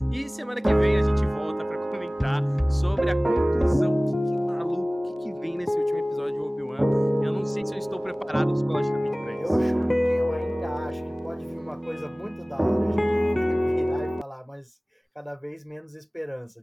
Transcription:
Already playing: upright piano G#3 C4 D#4 G#4
0.65 upright bass C#2, upright piano G#3 C4 D#4
0.70 upright piano G#4
2.20 upright bass C#3
2.59 upright bass C#2
2.97 upright bass C#2, upright piano F4 C5
3.25 upright piano F4 A#4
3.36 upright bass D#2, upright piano D#4 G#4
3.61 upright bass D2, upright piano C4 F4
3.70 upright piano C#3 G#3 C4 D#4
3.75 clean electric guitar D#4, upright piano F4
4.13 clean electric guitar F4
5.68 clean electric guitar G#4
6.78 upright piano C#3 G#3 C4 D#4
6.83 upright piano G4, clean electric guitar A#4
6.90 upright piano G#4
7.21 clean electric guitar G#4
8.33 upright piano C#3 G#3 C4 D#4 F4
8.75 clean electric guitar G#4
9.13 clean electric guitar A#4
9.50 upright piano E2 G#3 B3 D#4
9.55 upright piano F#4
9.90 clean electric guitar B4
10.29 clean electric guitar A#4
11.82 clean electric guitar G#4
12.59 upright piano E2 G3 B3 D#4
12.64 upright piano G#3 F#4
12.98 clean electric guitar G#4
13.36 clean electric guitar F#4

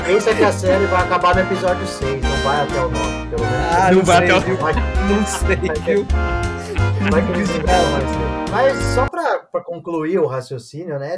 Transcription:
Already playing: upright bass D#2, saxophone section A#3 C4 D#4 G4
0.00 trumpet section D4 G4 A#4 F5, trombone section F4
0.20 trombone section G3 A#3 D#4, trumpet section C4 G4 A#4 D#5
0.31 upright bass G2, kick, hi-hat pedal, ride
0.64 upright bass F2, saxophone section D#3 G#3 C4 F4, trombone section G#3 C4 F4, kick, ride
0.68 trumpet section D#4 G#4 C5 F5
0.99 upright bass A2, kick, hi-hat pedal, ride
1.21 muted upright bass stroke, ride
1.33 upright bass A#2, saxophone section D3 A#3, trombone section G#3 D4 F4, trumpet section D4 G#4 A#4 F5, kick, ride
1.54 trombone section F3 G#3 D4, trumpet section A#3 F4 G#4 D5
1.67 upright bass F2, trombone section F3 G#3 D4, trumpet section A#3 F4 G#4 D5, kick, hi-hat pedal, ride
1.89 muted upright bass stroke, ride
2.01 upright bass D#2, saxophone section C3 G3 D#4, trombone section C3 G3 C4, trumpet section A#3 D#4 G4 C5, kick, ride
2.22 trombone section A#3 C4 G4, trumpet section D#4 A#4 C5 G5, kick, crash
2.35 upright bass D2, hi-hat pedal
2.56 ride
2.69 upright bass C2, trumpet section D4 G4 A#4 F5, trombone section F4, kick, ride
2.90 trombone section A#3 C4 D#4, trumpet section C4 G4 A#4 D#5
3.03 upright bass A#1, kick, hi-hat pedal, ride
3.34 upright bass G#1, saxophone section D#3 F#3 A3 F#4, trombone section C4 D#4 F#4, kick, snare, ride
3.39 trumpet section D#4 A4 C5 F#5
3.59 muted upright bass stroke, kick
3.71 upright bass A1, kick, hi-hat pedal, ride
3.93 muted upright bass stroke, ride
4.06 upright bass F#1, trombone section C4 D#4 F#4, trumpet section D#4 A4 C5 F#5, kick, ride
4.26 trombone section F#3 C4 D#4, trumpet section C4 F#4 A4 D#5, ride
4.39 upright bass A1, trombone section D#3 F#3 C#4, trumpet section A3 D#4 C#5, kick, hi-hat pedal, ride
4.43 trumpet section F#4
4.60 ride
4.72 upright bass C#2, trombone section F3 G#3 C4, saxophone section C4 D#4 F4 G4, trumpet section D#4 F4, kick, ride
4.77 trumpet section G#3 C5
4.94 trombone section G#3 C4 G4, trumpet section F4 C5 D#5 G5, kick, crash
5.07 upright bass D2, hi-hat pedal
5.30 ride
5.40 upright bass D#2, trombone section G#3 C4 F4, trumpet section D#4 G#4 C5 F5, kick
5.75 upright bass F2, kick, hi-hat pedal, ride
5.97 ride
6.08 upright bass D2, saxophone section D3 G#3 F4, trombone section C4 F4, kick, ride
6.12 trombone section G#3, trumpet section D4 G#4 C5 F5
6.22 upright bass C2
6.30 upright bass G#1, kick
6.43 upright bass F2, kick, hi-hat pedal, ride
6.65 ride
6.76 upright bass G2, saxophone section F3 G3 G#3 B3, trombone section B3 D4 F4, trumpet section D4 G#4 B4 F5, kick, ride
6.99 trombone section F3 B3 D4, trumpet section B3 F4 G#4 D5
7.11 upright bass F2, trombone section F3 B3 D4, trumpet section B3 F4 G#4 D5, kick, hi-hat pedal, ride
7.34 snare
7.43 upright bass D#2, trombone section D#3 G3 C4, saxophone section A#3 C4 D#4, trumpet section A#3 D#4, kick, ride
7.47 trumpet section G4 C5
7.66 trombone section A#3 D#4 G4, trumpet section D#4 A#4 C5 G5, kick, crash
7.79 upright bass D2, hi-hat pedal
7.99 trombone section G3 A#3 D#4, trumpet section C4 G4 A#4 D#5, ride
8.13 upright bass C2, kick, ride
8.35 muted upright bass stroke
8.47 upright bass A#1, trombone section A#3 D#4 G4, trumpet section D#4 A#4 C5 G5, kick, hi-hat pedal, ride
8.69 trombone section A#3 C#4 F4, trumpet section C#4 G4 A#4 F5, ride
8.80 upright bass G1, saxophone section C#3 G3 A#3 F4, kick, ride

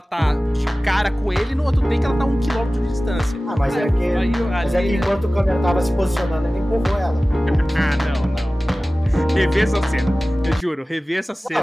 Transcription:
0.18 felt piano D3
0.22 sub bass A#1, felt piano A#3, ambient pad A#3, kick
0.26 felt piano G#4
0.64 ambient pad F4 C5, clap
1.04 sub bass G#1
1.09 ambient pad D5
1.28 ambient pad G#4
1.37 kick, clap
1.51 sub bass D2
1.74 kick
1.81 felt piano D3 A#3 G#4
2.02 felt piano D3
2.06 sub bass A#1, felt piano A#3 G#4
2.51 clap
2.88 sub bass G#1
3.20 kick, clap
3.57 kick
3.64 felt piano D3 A#3
3.69 felt piano G#4
3.85 sub bass A#1, felt piano D3 A#3, kick
3.93 felt piano G#4
4.35 clap
4.71 sub bass G#1
4.97 ambient pad G5
5.03 kick, clap
5.16 sub bass D2
5.40 kick
5.47 felt piano D3 A#3 G#4
5.68 sub bass A#1, felt piano D3 A#3
5.76 felt piano G#4
6.18 clap
6.53 sub bass G#1
6.86 sub bass D2, kick, clap
7.23 kick
7.30 felt piano D3 A#3
7.35 felt piano G#4
7.51 sub bass C2, felt piano D#3, kick
7.55 felt piano C4 A#4, ambient pad C4
7.69 closed hi-hat
7.78 low bongo
7.92 closed hi-hat
8.01 clap
8.05 ambient pad A#4
8.15 closed hi-hat
8.24 low bongo
8.37 sub bass A#1, closed hi-hat
8.60 closed hi-hat
8.69 kick, clap, low bongo
8.83 sub bass D#2, closed hi-hat
9.06 kick
9.13 felt piano D#3 C4 A#4, low bongo
9.29 closed hi-hat
9.34 sub bass C2, felt piano D#3
9.38 felt piano C4
9.43 felt piano A#4, ambient pad D#5
9.52 closed hi-hat
9.61 low bongo
9.75 closed hi-hat
9.84 clap
9.98 closed hi-hat
10.07 low bongo
10.20 sub bass A#1, closed hi-hat
10.44 closed hi-hat
10.53 kick, clap

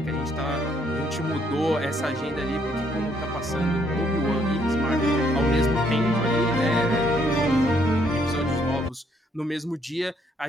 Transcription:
Already playing: harp A#3 D#4 G4 A#4
0.07 double bass section D#2, harp D#3, cello section A#3, french horn section A#3, viola section G4 D#5, oboe A#4, violin section G5 A#5
0.27 harp A#3
0.36 french horn section D#4, cello section D#4, oboe D#5, violin section D#6
0.45 cello section D4, french horn section D4, harp D#4, clarinet A#4, oboe D5, violin section D6
0.64 cello section C4, french horn section C4, harp G4, oboe C5, violin section C6
0.83 double bass section F2, cello section A#3, harp A#3, french horn section A#3, viola section G4 D#5, oboe A#4, violin section G5 A#5
1.02 harp G4
1.22 double bass section G2, harp G2, cello section A#3, french horn section A#3, clarinet D#4, viola section G4 D#5, oboe A#4, violin section G5 A#5
1.31 french horn section G#3, cello section G#3, oboe G#4, violin section G#5
1.41 harp G3
1.59 french horn section G3, cello section G3, harp D#4, oboe G4, viola section G4 D#5, clarinet G4, violin section G5
1.68 french horn section A#3, cello section A#3, oboe A#4, violin section A#5
1.79 harp G4
1.97 harp G3, french horn section C4, cello section C4, clarinet D#4, oboe C5, violin section C6
2.16 cello section A#3, french horn section A#3, harp G4, oboe A#4, violin section A#5
2.35 double bass section C2, harp C3, cello section G3, french horn section G3, oboe G4, viola section G4 D#5, clarinet G4, violin section G5
2.55 harp G3
2.64 cello section C4, french horn section C4, oboe C5, violin section C6
2.73 french horn section A#3, cello section A#3, clarinet D#4, harp D#4, oboe A#4, violin section A#5
2.92 cello section G#3, french horn section G#3, harp G4, oboe G#4, violin section G#5
3.10 double bass section D2, cello section G3, french horn section G3, harp G3, clarinet F4, oboe G4, viola section G4 D#5, violin section G5
3.30 harp G4
3.48 double bass section D#2, harp D#3, french horn section G3, cello section G3, clarinet D#4, viola section G4 C5, oboe G4, violin section G5
3.58 french horn section F3, cello section F3, oboe F4, violin section F5
3.67 harp C4
3.86 french horn section D#3, cello section D#3, harp D#4, oboe D#4, viola section G4 C5, clarinet G4, violin section D#5 G5
3.95 french horn section G3, cello section G3, oboe G4, violin section G5
4.04 harp G4
4.23 cello section G#3, french horn section G#3, harp C4, clarinet F4, oboe G#4, violin section G#5
4.42 french horn section G3, cello section G3, harp G4, oboe G4, violin section G5
4.61 double bass section D#2, harp D#3, cello section A#3, french horn section A#3, clarinet D#4, viola section G4 A#4, oboe A#4, violin section D#5 A#5
4.80 harp A#3
4.90 french horn section D#4, cello section D#4, oboe D#5, violin section D#6
4.99 cello section D4, french horn section D4, harp D#4, clarinet G4, oboe D5, violin section D6
5.18 cello section C4, french horn section C4, harp G4, oboe C5, violin section C6
5.37 double bass section C2, french horn section A#3, harp A#3, cello section A#3, clarinet G4, viola section G4 A#4, oboe A#4, violin section D#5 A#5
5.56 harp G4
5.75 double bass section A#1, harp A#2, cello section A#3, french horn section A#3, clarinet F4, viola section F4 A#4, oboe A#4, violin section D5 A#5
5.84 french horn section A3, cello section A3, oboe A4, violin section A5
5.94 harp F3
6.13 french horn section G3, cello section G3, harp D4, oboe G4, violin section G5
6.23 cello section A#3, french horn section A#3, oboe A#4, violin section A#5
6.33 harp F4
6.52 double bass section A1, harp F3, french horn section C4, cello section C4, clarinet F4, oboe C5, violin section C6
6.71 french horn section A#3, cello section A#3, harp F4, oboe A#4, violin section A#5
6.90 double bass section G1, harp G2, cello section A#3, french horn section A#3, viola section D#4 A#4, clarinet G4, oboe A#4, violin section D#5 A#5
7.09 harp G3
7.18 french horn section D#4, cello section D#4, oboe D#5, violin section D#6
7.28 harp A#3, french horn section D4, cello section D4, oboe D5, violin section D6
7.46 french horn section C4, cello section C4, harp D#4, oboe C5, violin section C6
7.66 double bass section F#1, harp F#2, french horn section A#3, cello section A#3, viola section D#4 A#4, clarinet D#4, oboe A#4, violin section D#5 A#5
7.85 french horn section A3, cello section A3, harp D#4 A#4, oboe A4, violin section A5
8.05 double bass section F1, harp F2, timpani F2, french horn section D4, cello section D4, viola section F4 A#4, clarinet F4, violin section C5 D6, oboe D5
8.25 harp C3
8.45 harp A#3, french horn section C4, cello section C4, viola section F4 A#4, oboe C5, violin section F5 C6
8.65 harp C4, violin section D#5
8.84 double bass section F1, harp F2, timpani F2, viola section F4 A4, violin section D5

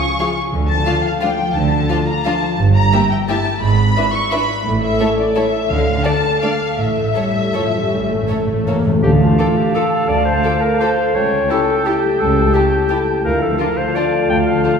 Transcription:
Already playing: harp C#3 F3 F4 G#4, violin section C#6
0.02 harp F5
0.19 viola section F3 F4, harp F4, violin section G#4 F5
0.37 harp G#4
0.52 double bass section D2, cello section D3, timpani D3, harp D3
0.69 harp F3, violin section A5
0.86 viola section F3 D4, violin section F4 F5, harp F4
1.04 harp F5, violin section F5
1.21 viola section F3 D4, violin section F4 F5 G5, harp F4
1.39 harp F3
1.55 double bass section D2, cello section D3, harp D3, violin section A5
1.73 harp D4
1.90 viola section F3 D4, violin section F4 F5, harp F4
2.07 harp F5, violin section A#5
2.25 viola section F3 D4, violin section F4 F5 A5, harp F4
2.42 harp F3
2.59 double bass section G1, cello section G2, harp G2
2.75 harp A#3, violin section A#5
2.93 viola section A#3 E4, harp G4, violin section G4 E5
3.10 harp E5, violin section G5
3.28 viola section A#3 E4, violin section G4 E5 A5, harp A#4
3.45 harp G4
3.62 double bass section G#1, harp G#2, cello section G#2, violin section B5
3.79 harp D4
3.96 viola section D4 E4, harp B4, violin section B4 E5
4.14 harp E5, violin section C#6
4.31 viola section D4 E4, violin section B4 E5 B5, harp D5
4.49 harp B4
4.65 double bass section A1, cello section A2, harp A2
4.82 harp C#4, violin section E5
5.00 viola section A3 E4, harp A4, violin section A4 C#5
5.18 violin section D5, harp E5
5.36 viola section A3 E4, violin section A4 C#5 E5, harp C#5
5.53 harp A4
5.69 double bass section D2, timpani D3, harp D3, cello section D3, violin section F5
5.87 harp D4
6.04 viola section A3 D4, violin section A4 D5 A5, harp A4
6.42 viola section A3 D4, violin section A4 D5 F5, harp D5
6.61 harp A4
6.77 double bass section A1, cello section A2, timpani A2, harp A2, violin section E5
6.97 harp A3
7.02 timpani A2
7.10 timpani A2
7.15 viola section G3, violin section A4 C#5, harp A4
7.27 timpani A2
7.35 timpani A2, harp C#5
7.44 timpani A2
7.51 timpani A2, viola section F3, violin section A4 C#5, harp A4
7.60 timpani A2
7.68 timpani A2
7.74 timpani A2, viola section G3, harp C#4
7.83 timpani A2
7.91 double bass section A1, timpani A2, cello section A2, harp A2
7.98 timpani A2
8.06 timpani A2, viola section A3
8.10 harp A3
8.14 timpani A2
8.23 timpani A2
8.29 timpani A2, harp A4, violin section A4 C#5
8.39 timpani A2
8.47 timpani A2, harp C#5
8.55 timpani A2
8.63 timpani A2, viola section A#3
8.67 harp A4, violin section A4 C#5
8.71 timpani A2
8.79 timpani A2
8.86 timpani A2, viola section A3, harp C#4
8.94 timpani A2
9.03 double bass section D2, cello section D2, harp D3, timpani D3, french horn section A3 A4, clarinet G4, cor anglais F5, flute section A5
9.20 harp A3, clarinet F4
9.38 viola section F4, violin section A4 D6, harp A4
9.57 harp D4, clarinet G4
9.75 viola section F4, clarinet A4, harp A4, violin section A4 D6
9.93 harp D4
10.09 cello section D2, double bass section D2, harp D3, clarinet D5
10.25 harp A3, clarinet C5
10.44 viola section F4, violin section A4 D6, harp A4
10.61 harp D4, clarinet A#4
10.80 viola section F4, harp A4, violin section A4 D6, clarinet C5
10.99 harp D4
11.15 double bass section C#2, cello section C#2, harp C#3, french horn section A3, clarinet C#5, cor anglais G5, flute section A5
11.32 harp C#4
11.50 harp E4, viola section E4, violin section G4 A5, clarinet A4
11.68 harp A4
11.86 harp E4, viola section E4, violin section G4 A5, french horn section G4, clarinet G4
12.04 harp G3
12.20 double bass section C#2, cello section C#2, harp C#3, clarinet A4
12.37 harp C#4
12.54 harp E4, viola section E4, violin section G4 A5, clarinet G4
12.73 harp A4
12.90 harp E4, viola section E4, violin section G4 A5
13.08 harp G3
13.24 double bass section D2, cello section D2, harp D3, french horn section A3 F4, clarinet A#4, cor anglais F5, flute section A5
13.42 harp F3, clarinet A4
13.59 viola section D4, violin section F4 A5, harp A4, clarinet A#4
13.77 harp F4, clarinet C5
13.95 viola section D4, violin section F4 A5, harp A4, clarinet D5
14.13 harp D4
14.29 double bass section D2, cello section D2, harp D3, clarinet G5
14.47 clarinet F5
14.64 viola section D4, violin section F4 A5, harp A4

